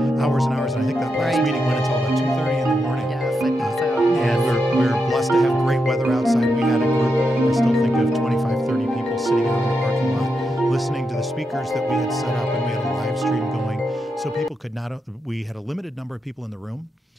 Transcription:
0.00 0.46 D#2 medium
0.00 0.19 C3 medium
0.00 0.59 C#3 medium
0.00 0.59 A#3 medium
0.20 0.59 C3 medium
0.20 0.44 A#4 medium
0.20 0.45 D#5 medium
0.39 0.46 A#5 medium
0.57 3.10 F2 medium
0.57 2.99 G#4 medium
0.57 0.82 D5 medium
0.57 2.99 D#5 medium
0.77 1.01 C4 medium
0.95 2.26 C4 medium
0.95 1.02 F5 medium
1.14 1.39 C5 medium
1.33 1.58 D#4 medium
1.33 1.40 G#5 medium
1.52 2.83 C3 medium
1.52 1.76 F5 medium
1.71 1.95 C5 medium
1.90 2.14 D5 medium
2.08 2.33 C4 medium
2.27 3.23 C4 medium
2.27 2.34 F5 medium
2.46 2.71 C5 medium
2.65 2.90 D#4 medium
2.65 2.72 G#5 medium
2.84 3.23 C3 medium
2.84 3.09 F5 medium
3.03 3.27 C5 medium
3.21 5.74 A#2 medium
3.21 5.63 G#4 medium
3.21 3.46 C5 medium
3.21 5.63 D5 medium
3.41 3.65 C4 medium
3.59 4.90 C4 medium
3.59 3.66 G#5 medium
3.78 4.03 A#4 medium
3.97 4.22 F4 medium
3.97 4.04 A#5 medium
4.16 5.47 C3 medium
4.16 4.40 F5 medium
4.35 4.59 C5 medium
4.54 4.78 C5 medium
4.73 4.97 C4 medium
4.92 8.52 C4 medium
4.92 4.99 G#5 medium
5.10 5.35 A#4 medium
5.30 5.54 F4 medium
5.30 5.37 A#5 medium
5.48 5.87 C3 medium
5.48 5.73 F5 medium
5.68 5.92 C5 medium
5.86 8.38 C2 medium
5.86 8.27 D#4 medium
5.86 8.27 A#4 medium
5.86 6.10 C5 medium
6.05 6.29 C4 medium
6.24 7.55 A#3 medium
6.24 6.31 F5 medium
6.43 6.67 A#4 medium
6.62 6.86 D#4 medium
6.62 6.69 G5 medium
6.80 8.11 C3 medium
6.80 7.05 D#5 medium
6.99 7.24 A#4 medium
7.18 7.42 C5 medium
7.37 7.61 C4 medium
7.56 11.16 A#3 medium
7.56 7.63 F5 medium
7.74 7.99 A#4 medium
7.94 8.18 D#4 medium
7.94 8.01 G5 medium
8.12 8.52 C3 medium
8.12 8.37 D#5 medium
8.31 8.56 A#4 medium
8.49 11.03 G2 medium
8.49 10.92 F4 medium
8.49 10.91 A#4 medium
8.49 8.74 C5 medium
8.69 8.93 C4 medium
8.87 10.18 C4 medium
8.87 8.95 G5 medium
9.06 9.31 A#4 medium
9.26 9.50 F4 medium
9.26 9.33 A#5 medium
9.44 10.75 C3 medium
9.44 9.69 F5 medium
9.63 9.88 C5 medium
9.82 10.06 C5 medium
10.01 10.26 C4 medium
10.20 11.51 C4 medium
10.20 10.27 G5 soft
10.39 10.63 A#4 medium
10.57 10.82 F4 medium
10.57 10.65 A#5 medium
10.76 11.16 C3 medium
10.76 11.01 F5 medium
10.95 11.20 C5 medium
11.14 13.67 F2 medium
11.14 13.56 D#4 medium
11.14 13.56 G#4 medium
11.14 11.39 D5 medium
11.52 12.83 C4 medium
11.52 11.59 F5 medium
11.71 11.95 C5 medium
11.90 12.14 D#4 medium
11.90 11.97 G#5 medium
12.09 13.39 C3 soft
12.09 12.33 F5 medium
12.27 12.52 C5 medium
12.47 12.71 D5 medium
12.84 13.80 C4 medium
12.84 12.91 F5 medium
13.03 13.28 C5 medium
13.22 13.46 D#4 medium
13.22 13.29 G#5 medium
13.40 13.80 C3 soft
13.40 13.65 F5 medium
13.59 13.84 C5 medium
13.78 14.48 A#2 medium
13.78 14.48 D4 medium
13.78 14.48 G#4 medium
13.78 14.03 C5 medium
14.16 14.23 G#5 medium
14.35 14.48 A#4 medium

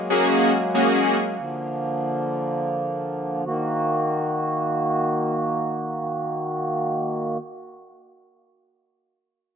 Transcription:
0.00 1.37 F#3 medium
0.00 1.35 G#3 medium
0.00 3.42 A#3 medium
0.10 0.51 A#3 medium
0.10 0.51 C#4 medium
0.10 0.51 F#4 medium
0.10 0.51 G#4 loud
0.74 1.15 A#3 medium
0.74 1.15 C#4 medium
0.74 1.15 F#4 medium
0.74 1.15 G#4 medium
1.39 3.44 D3 medium
1.39 3.44 F3 medium
3.46 7.37 D#3 medium
3.46 7.37 A#3 medium
3.46 7.37 F#4 medium

